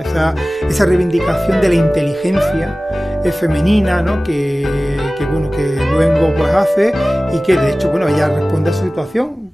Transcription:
0.04 D2 D4 F#4 A4 C5
0.36 D4 F#4 A4 C5
0.61 D2 D4 F#4 A4 C5
0.94 D4 F#4 B4 C5
1.18 A1 D4 F#4 A4 C5 E5
1.52 D4 F#4 A4 B4 C5 D5
1.78 D4 F#4 A4
2.33 G1 D4 F#4 G4 B4 D5 G5
2.37 D5
2.66 D4 F#4 B4
2.90 G1 D4 F#4 G4
2.94 B4
3.26 D4 F#4 B4
3.49 D2 D4 F#4 G4 B4
3.84 D4 F#4 B4
4.07 D4 F#4 G4 B4
4.64 G1 D4 F#4 G4 B4
4.97 D4 F#4 G4 B4
5.20 G1 D4 F#4 G4 B4
5.52 D4 F#4 B4
5.76 D2 D4 F#4 G4 B4
5.81 B4 D5
6.10 D4 F#4 A4 B4
6.15 A4 C5
6.36 D4 F#4 G4 B4
6.41 D5
6.93 C2 C4 E4 G4 A4 C5
6.98 C5 E5
7.27 C4 E4 A4
7.51 C2 C4 E4 G4 A4
7.57 D5
7.83 C4 E4 A4
8.07 G2 C4 E4 G4 A4
8.12 A4 C5
8.41 C4 E4 A4
8.65 C4 E4 G4 A4

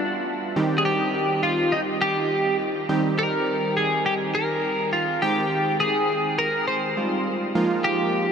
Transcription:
Already playing: G3 B3 D4 F4
0.56 D#3 G3 C4 D#4 G4
0.78 G#4
0.85 G4
1.43 F4
1.72 D#4
2.02 G4
2.89 D#3 G3 C4 D#4 G4
3.19 A#4
3.77 G#4
4.06 G4
4.35 A#4
4.93 F4
5.22 D#3 G#3 C4 D#4 G4 G5
5.80 G#4
6.39 A#4
6.68 C5
6.97 G3 G#3 C4 D#4 F4
7.55 F3 G#3 A#3 D#4 F4
7.84 G4

